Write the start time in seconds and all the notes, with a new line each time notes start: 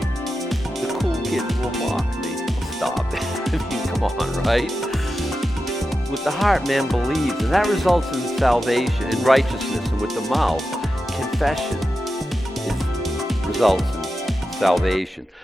Already playing: F3 C4 D4 F4 G4 C5 D5 E5 G5
0.01 C2 F4 G4 C5 D5, kick, closed hi-hat, shaker
0.16 closed hi-hat, shaker
0.27 open hi-hat
0.40 shaker
0.51 muted clean electric guitar stroke, kick, snare, open hi-hat, shaker
0.65 A1, closed hi-hat, high woodblock, shaker
0.76 open hi-hat
0.89 muted clean electric guitar stroke, high woodblock, shaker
1.00 G2 A#3 C4 F4 G4 A4 A#4 C5 A5, kick, closed hi-hat, shaker
1.14 closed hi-hat, shaker
1.25 G2, muted clean electric guitar stroke, open hi-hat
1.38 F4 A4 A#4 C5, shaker
1.49 kick, snare, closed hi-hat, shaker
1.63 G2, closed hi-hat, high woodblock, shaker
1.73 A#3 C4 F4 G4 A5, muted slap bass stroke, open hi-hat
1.88 G2, closed hi-hat, shaker
1.98 F2 F4 A4 A#4 C5, kick, closed hi-hat, shaker
2.12 closed hi-hat, shaker
2.23 open hi-hat
2.37 shaker
2.48 muted clean electric guitar stroke, kick, snare, closed hi-hat, shaker
2.62 D2, closed hi-hat, high woodblock, shaker
2.72 open hi-hat
2.86 muted clean electric guitar stroke, closed hi-hat, high woodblock, shaker
2.96 F2 A3 C4 F4 G4 A4 E5 E6, kick, closed hi-hat, shaker
3.11 closed hi-hat, shaker
3.21 F2, muted clean electric guitar stroke, open hi-hat
3.35 F4 G4 A4 E5, closed hi-hat, shaker
3.46 kick, snare, closed hi-hat, shaker
3.60 F2, closed hi-hat, high woodblock, shaker
3.70 A3 C4 F4 G4, muted slap bass stroke, open hi-hat
3.84 F2, closed hi-hat, shaker
3.95 A2 F4 G4 A4 G5, kick, closed hi-hat, shaker
4.09 closed hi-hat, shaker
4.20 F1, open hi-hat
4.34 shaker
4.44 muted clean electric guitar stroke, kick, snare, open hi-hat, shaker
4.58 closed hi-hat, high woodblock, shaker
4.69 open hi-hat
4.82 muted clean electric guitar stroke, closed hi-hat, high woodblock, shaker
4.93 D2 F3 C4 D4 F4 G4 C5 E5 G5, kick, closed hi-hat, crash, ride, shaker
5.07 closed hi-hat, shaker
5.18 D2, muted clean electric guitar stroke, open hi-hat, ride
5.31 F4 G4 C5 F5, shaker
5.43 kick, snare, closed hi-hat, ride, shaker
5.57 D2, closed hi-hat, high woodblock, shaker
5.67 C4 D4 F4 G4, muted slap bass stroke, open hi-hat, ride
5.81 D2, closed hi-hat, shaker
5.91 C2 F4 G4 C5 G5, kick, closed hi-hat, ride, shaker
6.06 closed hi-hat, shaker
6.17 open hi-hat, ride
6.31 shaker
6.41 muted clean electric guitar stroke, kick, snare, closed hi-hat, ride, shaker
6.55 A1, closed hi-hat, high woodblock, shaker
6.66 open hi-hat, ride
6.79 muted clean electric guitar stroke, high woodblock, shaker
6.90 D2 C4 D4 F4 G4 C5 E5 G5, kick, closed hi-hat, ride, shaker
7.04 closed hi-hat, shaker
7.14 D2, muted clean electric guitar stroke, open hi-hat, ride
7.28 F4 G4 C5 E5, shaker
7.40 kick, snare, closed hi-hat, ride, shaker
7.53 D2, closed hi-hat, high woodblock, shaker
7.64 C4 D4 F4 G4 E5, muted slap bass stroke, open hi-hat, ride
7.78 D2, closed hi-hat, shaker
7.88 C2 F4 G4 C5 E5, kick, closed hi-hat, ride, shaker
8.03 closed hi-hat, shaker
8.13 open hi-hat, ride
8.27 shaker
8.38 muted clean electric guitar stroke, kick, snare, open hi-hat, ride, shaker
8.52 A1, closed hi-hat, high woodblock, shaker
8.63 open hi-hat, ride
8.76 muted clean electric guitar stroke, high woodblock, shaker
8.86 G2 A#3 C4 F4 G4 A4 A#4 C5 A5, kick, closed hi-hat, ride, shaker
9.01 closed hi-hat, shaker
9.11 G2, muted clean electric guitar stroke, open hi-hat, ride
9.25 F4 A4 A#4 C5, shaker
9.36 kick, snare, closed hi-hat, ride, shaker
9.50 G2, closed hi-hat, high woodblock, shaker
9.60 A#3 C4 F4 G4 A5, muted slap bass stroke, open hi-hat, ride
9.75 G2, shaker
9.85 F2 F4 A4 A#4 C5, kick, closed hi-hat, ride, shaker
9.99 closed hi-hat, shaker
10.10 open hi-hat, ride
10.24 shaker
10.34 muted clean electric guitar stroke, kick, snare, closed hi-hat, ride, shaker
10.48 D2, closed hi-hat, high woodblock, shaker
10.59 open hi-hat, ride
10.72 muted clean electric guitar stroke, closed hi-hat, high woodblock, shaker
10.83 F2 A3 C4 F4 G4 A4 E5, kick, closed hi-hat, ride, shaker
10.98 closed hi-hat, shaker
11.08 F2, muted clean electric guitar stroke, open hi-hat, ride
11.22 F4 G4 A4 D5, shaker
11.33 kick, snare, closed hi-hat, ride, shaker
11.47 F2, closed hi-hat, high woodblock, shaker
11.57 A3 C4 F4 G4 E5, muted slap bass stroke, open hi-hat, ride
11.72 F2, shaker
11.82 C2 F4 G4 A4 E5, kick, closed hi-hat, ride, shaker
11.96 closed hi-hat, shaker
12.07 open hi-hat, ride
12.21 D3, shaker
12.31 muted clean electric guitar stroke, kick, snare, open hi-hat, ride, shaker
12.45 closed hi-hat, high woodblock, shaker
12.56 A2, open hi-hat, ride
12.70 C2, muted clean electric guitar stroke, high woodblock, shaker
12.80 D2 F3 C4 D4 F4 G4 C5 E5 G5, kick, closed hi-hat, ride, shaker
12.94 closed hi-hat, shaker
13.05 D2, muted clean electric guitar stroke, open hi-hat, ride
13.18 F4 G4 C5 E5, shaker
13.30 kick, snare, closed hi-hat, ride, shaker
13.44 D2, closed hi-hat, high woodblock, shaker
13.54 C4 D4 F4 G4 E5, muted slap bass stroke, open hi-hat, ride
13.68 D2, closed hi-hat, shaker
13.78 C2 F4 G4 C5 E5, kick, closed hi-hat, ride, shaker
13.93 closed hi-hat, shaker
14.04 open hi-hat, ride
14.18 shaker
14.28 muted clean electric guitar stroke, kick, snare, closed hi-hat, ride, shaker
14.42 A1, closed hi-hat, high woodblock, shaker
14.53 open hi-hat, ride
14.66 muted clean electric guitar stroke, closed hi-hat, high woodblock, shaker
14.77 D2 C4 D4 F4 G4 C5 E5, kick, closed hi-hat, ride, shaker
14.91 closed hi-hat, shaker